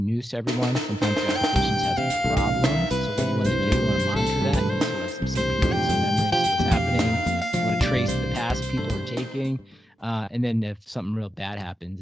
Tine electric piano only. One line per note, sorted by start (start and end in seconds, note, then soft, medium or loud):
1.55 1.91 B2 medium
1.55 1.91 E3 medium
1.55 1.92 A3 medium
1.55 1.92 D4 medium
1.55 1.92 G4 medium
1.97 2.08 B2 medium
1.97 2.08 E3 medium
1.97 2.08 A3 soft
1.97 2.09 D4 soft
1.97 2.09 G4 medium
2.10 2.17 D4 soft
2.10 2.18 E4 soft
2.24 2.35 B2 medium
2.24 2.35 E3 medium
2.24 2.35 A3 medium
2.24 2.36 D4 medium
2.24 2.36 A4 medium
2.37 2.73 B2 medium
2.37 2.73 E3 medium
2.37 2.73 A3 medium
2.37 2.73 D4 medium
2.37 2.73 E4 medium
2.79 2.85 D4 soft
2.79 2.86 A4 soft
3.19 3.66 B2 medium
3.19 3.66 E3 medium
3.19 3.66 A3 medium
3.19 3.67 D4 medium
3.19 3.67 E4 medium
3.71 4.08 B2 medium
3.71 4.08 E3 medium
3.71 4.08 A3 medium
3.71 4.08 D4 medium
3.71 4.09 G4 medium
4.13 4.24 B2 medium
4.13 4.25 E3 medium
4.13 4.25 A3 medium
4.13 4.25 D4 medium
4.13 4.25 G4 medium
4.27 4.34 D4 soft
4.27 4.35 G4 soft
4.41 4.52 B2 medium
4.41 4.52 E3 medium
4.41 4.52 A3 medium
4.41 4.52 D4 medium
4.41 4.52 G4 medium
4.54 4.90 B2 medium
4.54 4.90 E3 medium
4.54 4.90 A3 medium
4.54 4.91 D4 medium
4.54 4.91 A4 medium
4.97 5.02 D4 soft
4.97 5.03 E4 soft
5.35 5.61 B2 medium
5.35 5.62 E3 medium
5.35 5.62 A3 medium
5.35 5.63 D4 medium
5.35 5.63 G4 medium
5.62 6.21 B2 medium
5.62 6.22 E3 medium
5.62 6.22 A3 medium
5.62 6.22 D4 medium
5.62 6.22 G4 medium
6.32 6.42 B2 medium
6.32 6.43 E3 medium
6.32 6.43 A3 medium
6.32 6.43 D4 medium
6.32 6.43 G4 medium
6.44 6.51 D4 soft
6.44 6.52 G4 soft
6.58 6.69 B2 medium
6.58 6.69 E3 medium
6.58 6.69 A3 medium
6.58 6.70 D4 medium
6.58 6.70 G4 medium
6.71 7.07 B2 medium
6.71 7.07 E3 medium
6.71 7.08 A3 medium
6.71 7.08 D4 medium
6.71 7.08 G4 medium
7.14 7.19 D4 soft
7.14 7.20 G4 soft
7.53 7.79 B2 medium
7.53 7.79 E3 medium
7.53 7.80 A3 medium
7.53 7.80 D4 medium
7.53 7.81 F4 medium
7.80 8.39 B2 medium
7.80 8.39 E3 medium
7.80 8.40 A3 medium
7.80 8.40 D4 medium
7.80 8.40 G4 medium
8.50 8.60 B2 medium
8.50 8.60 E3 medium
8.50 8.61 A3 medium
8.50 8.61 D4 medium
8.50 8.61 G4 medium
8.63 8.69 D4 soft
8.76 8.87 B2 medium
8.76 8.87 E3 medium
8.76 8.87 A3 medium
8.76 8.88 D4 medium
8.76 8.88 A4 loud
8.90 9.26 B2 medium
8.90 9.26 E3 medium
8.90 9.26 A3 medium
8.90 9.26 D4 medium
8.90 9.27 G4 medium
9.33 9.38 D4 soft
9.33 9.38 A4 soft
9.71 10.19 B2 medium
9.71 10.19 E3 medium
9.71 10.19 A3 medium
9.71 10.19 D4 medium
9.71 10.19 A4 medium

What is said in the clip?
news to everyone. Sometimes your applications has problems. So what do you want to do? You want to monitor that. You want to see like some CPU, some memory, see what's happening. You want to trace the paths people are taking. Uh, and then if something real bad happens,